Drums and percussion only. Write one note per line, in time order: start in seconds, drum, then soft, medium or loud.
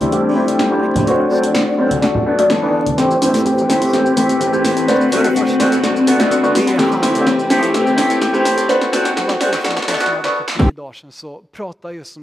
0.00 closed hi-hat medium
0.00 tambourine medium
0.00 high conga medium
0.11 closed hi-hat soft
0.11 tambourine soft
0.35 tambourine medium
0.48 closed hi-hat medium
0.48 tambourine soft
0.59 snare loud
0.59 closed hi-hat soft
0.59 tambourine soft
0.83 tambourine medium
0.96 closed hi-hat medium
0.96 tambourine medium
0.96 high conga medium
0.96 low conga medium
1.07 closed hi-hat soft
1.07 tambourine soft
1.31 tambourine medium
1.43 closed hi-hat medium
1.43 tambourine medium
1.55 snare loud
1.55 closed hi-hat soft
1.55 tambourine soft
1.79 tambourine medium
1.91 closed hi-hat medium
1.91 tambourine medium
1.91 high conga medium
2.02 snare medium
2.02 closed hi-hat soft
2.02 tambourine soft
2.15 low conga medium
2.27 tambourine medium
2.38 closed hi-hat medium
2.38 tambourine soft
2.50 snare loud
2.50 closed hi-hat soft
2.50 tambourine soft
2.74 tambourine medium
2.86 closed hi-hat medium
2.86 tambourine medium
2.86 high conga medium
2.98 snare soft
2.98 closed hi-hat soft
2.98 shaker soft
3.11 shaker soft
3.22 open hi-hat loud
3.22 shaker medium
3.34 snare soft
3.34 closed hi-hat medium
3.34 shaker soft
3.46 closed hi-hat soft
3.46 shaker soft
3.58 shaker soft
3.70 snare soft
3.70 open hi-hat medium
3.70 shaker medium
3.82 closed hi-hat medium
3.82 shaker soft
3.93 snare medium
3.93 closed hi-hat medium
3.93 shaker soft
4.06 shaker soft
4.17 open hi-hat loud
4.17 shaker medium
4.29 closed hi-hat medium
4.29 shaker soft
4.41 closed hi-hat medium
4.41 shaker soft
4.53 shaker soft
4.65 snare medium
4.65 open hi-hat loud
4.65 shaker medium
4.77 closed hi-hat medium
4.77 shaker soft
4.88 snare medium
4.88 closed hi-hat soft
4.88 shaker soft
5.01 shaker soft
5.12 open hi-hat loud
5.12 shaker medium
5.24 closed hi-hat medium
5.24 shaker soft
5.36 closed hi-hat soft
5.36 shaker soft
5.49 shaker soft
5.60 snare medium
5.60 open hi-hat loud
5.60 shaker medium
5.72 closed hi-hat medium
5.72 shaker soft
5.84 snare medium
5.84 closed hi-hat soft
5.84 shaker soft
5.96 shaker soft
6.07 open hi-hat loud
6.07 shaker medium
6.20 snare medium
6.20 closed hi-hat medium
6.20 shaker soft
6.31 closed hi-hat medium
6.31 shaker soft
6.44 shaker soft
6.55 snare medium
6.55 open hi-hat loud
6.55 shaker medium
6.67 closed hi-hat medium
6.67 shaker soft
6.79 snare medium
6.79 closed hi-hat soft
6.79 shaker soft
6.92 shaker soft
7.03 snare medium
7.03 open hi-hat loud
7.03 shaker medium
7.15 closed hi-hat medium
7.15 shaker soft
7.27 snare medium
7.27 closed hi-hat soft
7.27 shaker soft
7.39 shaker soft
7.50 snare medium
7.50 open hi-hat loud
7.50 shaker medium
7.63 closed hi-hat medium
7.63 shaker soft
7.74 snare medium
7.74 closed hi-hat soft
7.74 shaker soft
7.87 shaker soft
7.98 snare medium
7.98 open hi-hat loud
7.98 shaker medium
8.10 closed hi-hat medium
8.10 shaker soft
8.22 snare medium
8.22 closed hi-hat soft
8.22 shaker soft
8.34 shaker soft
8.45 snare medium
8.45 open hi-hat loud
8.45 shaker medium
8.58 closed hi-hat medium
8.58 shaker soft
8.69 snare medium
8.69 closed hi-hat soft
8.69 shaker soft
8.81 snare medium
8.81 shaker soft
8.93 snare medium
8.93 open hi-hat loud
8.93 shaker medium
9.05 snare medium
9.05 closed hi-hat medium
9.05 shaker soft
9.17 snare medium
9.17 closed hi-hat soft
9.17 shaker soft
9.29 snare medium
9.29 shaker soft
9.41 snare loud
9.41 open hi-hat loud
9.41 shaker medium
9.53 snare medium
9.53 closed hi-hat medium
9.53 shaker soft
9.64 snare loud
9.64 closed hi-hat soft
9.64 shaker soft
9.70 snare medium
9.77 snare medium
9.77 shaker soft
9.82 snare medium
9.88 snare loud
9.88 open hi-hat loud
9.88 shaker medium
9.94 snare medium
10.00 snare medium
10.00 closed hi-hat medium
10.00 shaker soft
10.06 snare medium
10.24 snare medium
10.48 snare loud
10.60 kick loud
10.60 closed hi-hat medium
10.60 tambourine soft
10.60 shaker soft